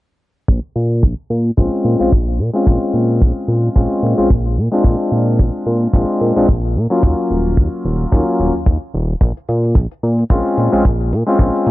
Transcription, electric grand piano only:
1.57 1.96 G#3 medium
1.57 1.96 C4 medium
1.57 1.97 C#4 medium
1.57 1.97 F4 medium
1.99 2.08 G#3 medium
1.99 2.08 C4 medium
1.99 2.08 C#4 medium
1.99 2.09 F4 medium
2.53 3.72 G#3 medium
2.53 3.73 C4 medium
2.53 3.73 C#4 medium
2.53 3.73 F4 medium
3.75 4.14 G#3 medium
3.75 4.15 C4 medium
3.75 4.15 C#4 medium
3.75 4.15 F4 medium
4.17 4.26 G#3 medium
4.17 4.26 C4 medium
4.17 4.27 C#4 medium
4.17 4.27 F4 medium
4.72 5.91 G#3 medium
4.72 5.91 C4 medium
4.72 5.91 D4 medium
4.72 5.92 F4 medium
5.94 6.33 G#3 medium
5.94 6.33 C4 medium
5.94 6.33 D4 medium
5.94 6.33 F4 medium
6.36 6.45 G#3 medium
6.36 6.45 C4 medium
6.36 6.45 D4 medium
6.36 6.45 F4 medium
6.90 8.09 F#3 medium
6.90 8.09 A#3 medium
6.90 8.09 C#4 medium
6.90 8.10 F4 medium
8.12 8.51 F#3 medium
8.12 8.51 A#3 medium
8.12 8.51 C#4 medium
8.12 8.51 F4 medium
10.30 10.69 G#3 medium
10.30 10.69 C4 medium
10.30 10.69 C#4 medium
10.30 10.69 F4 medium
10.72 10.81 G#3 medium
10.72 10.81 C4 medium
10.72 10.81 C#4 medium
10.72 10.81 F4 medium
11.26 11.71 G#3 medium
11.26 11.71 C4 medium
11.26 11.71 C#4 medium
11.26 11.71 F4 medium

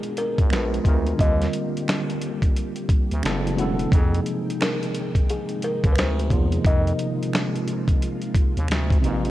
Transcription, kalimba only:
0.00 0.19 G#4 medium
0.18 0.53 A#4 medium
0.52 1.22 B4 medium
1.21 2.52 D#5 medium
4.61 5.31 A#4 medium
5.30 5.61 G#4 medium
5.64 5.93 A#4 medium
5.92 5.97 B4 medium
5.98 6.68 C5 medium
6.67 7.98 D#5 loud

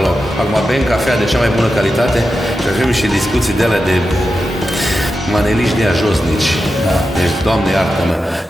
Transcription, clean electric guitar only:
0.07 0.32 D#5 loud
0.31 1.03 C#5 medium
1.08 1.58 C5 medium
1.59 1.94 C#5 medium
2.08 2.83 F5 loud
2.84 3.09 G#5 loud
3.09 3.61 C6 loud
3.61 3.86 A#5 loud
3.87 4.34 G#5 medium
4.62 4.88 G5 loud
4.87 5.84 F5 loud
6.14 6.72 D#5 loud
6.72 6.92 C#5 loud
6.90 7.15 F5 loud
7.15 8.11 G5 loud

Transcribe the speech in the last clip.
la... Acum bem cafea de cea mai bună calitate și avem și discuții de alea de maneliști de ajosnici. Da. Deci, Doamne, iartă-mă.